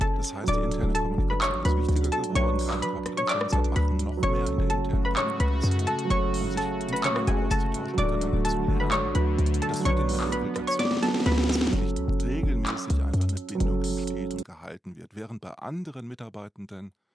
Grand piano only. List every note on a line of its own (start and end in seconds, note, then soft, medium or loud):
0.00 0.41 F#3 medium
0.00 0.44 C#4 medium
0.00 0.47 A4 medium
0.43 1.60 F#3 medium
0.49 1.63 D4 medium
0.54 1.66 A4 medium
1.63 2.28 F#3 medium
1.63 2.33 D4 medium
1.68 2.37 F#4 medium
2.30 3.47 F#3 medium
2.35 3.50 D4 medium
2.40 3.53 B4 medium
3.50 4.16 F#3 medium
3.50 4.23 D4 soft
3.55 4.24 B4 medium
4.17 6.03 F#3 medium
4.22 6.06 C#4 medium
4.28 6.09 A4 medium
6.05 7.91 F#3 medium
6.10 7.94 C#4 medium
6.15 7.97 A4 medium
7.93 9.11 F#3 medium
7.99 9.13 D4 medium
8.04 9.16 A4 medium
9.13 9.78 F#3 medium
9.13 9.83 D4 medium
9.18 9.87 F#4 medium
9.80 10.97 F#3 medium
9.85 11.00 D4 medium
9.90 11.03 B4 medium
11.00 11.66 F#3 medium
11.00 11.73 D4 medium
11.05 11.74 B4 medium
11.67 13.54 F#3 medium
11.73 13.56 C#4 medium
11.78 13.59 A4 medium
13.55 14.43 F#3 medium
13.60 14.43 C#4 medium
13.65 14.43 A4 medium